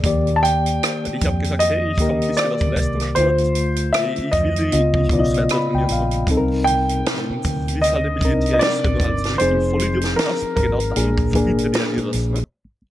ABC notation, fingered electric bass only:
X:1
M:4/4
L:1/16
Q:"Swing 16ths" 1/4=77
K:Eblyd
V:1 name="Fingered electric bass" clef=bass
E,,4 z2 F,,4 E,,2 z D,, C,,2 | D,,4 z2 F,,2 _D,,2 _C,,2 z D,, B,,,2 | C,,4 z2 D,,4 C,,2 z B,,, G,,,2 | F,,,4 z2 _A,,,2 B,,,2 A,,,2 z2 B,,,2 |]